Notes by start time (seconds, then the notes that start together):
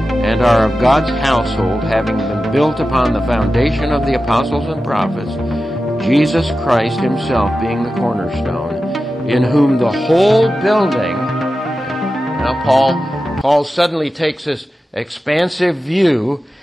Already playing: A1 A2 A3 C4 G4 C5 G5
0.09 C4 C5
0.34 A2
0.46 A2
0.58 A2 E5
0.83 E3
0.96 E3
1.08 C4 F5
1.33 A2
1.44 A2 E5
1.56 A2 E5
1.82 E3
1.95 E3
2.07 C4
2.31 A2
2.44 A2
2.55 A#1 A#2
2.81 F3
2.91 F3 A#3
3.05 D4
3.30 A#2
3.35 D3
3.42 A#2 G#4
3.54 A#2
3.79 D4 F5
3.91 A#3
4.03 D3
4.28 A#2 D5
4.40 D3
4.52 D#2 D#3 D#5
4.66 F4
4.77 A#2
4.85 A#2 G4 D5
5.02 G3
5.25 D#2 D5
5.38 D#2
5.51 D#2
5.76 A#2
5.88 A#2
6.00 G3
6.25 D#2
6.37 D#2
6.48 D#2 F5
6.73 A#2 G5
6.86 A#2
6.98 G3
7.23 D#2
7.35 D#2
7.47 D#2
7.71 A#2 F5
7.84 A#2
7.96 G3
8.20 D#2 D5
8.33 D#2
8.45 C3
8.60 C4 A#4
8.70 G3
8.82 G3
8.91 D#4
9.19 C3
9.32 C3
9.44 C3 D#5
9.69 G3
9.81 G3
9.93 D#4 F5
10.18 C3
10.30 C3
10.42 C3 G5
10.66 G3 D#5
10.79 G3
10.92 D#4
11.16 C3
11.28 C3
11.41 C3
11.65 D#3 G5
11.78 C4
11.90 D#4
12.02 G3
12.14 C4 A#5
12.27 D#3
12.39 D2 D3
12.64 A2
12.76 A2
12.88 F3
13.13 D2 A5
13.18 G4
13.25 D2
13.33 A4
13.37 D2 G5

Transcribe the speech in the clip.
and are of God's household, having been built upon the foundation of the apostles and prophets, Jesus Christ himself being the cornerstone, in whom the whole building, now Paul, Paul suddenly takes this expansive view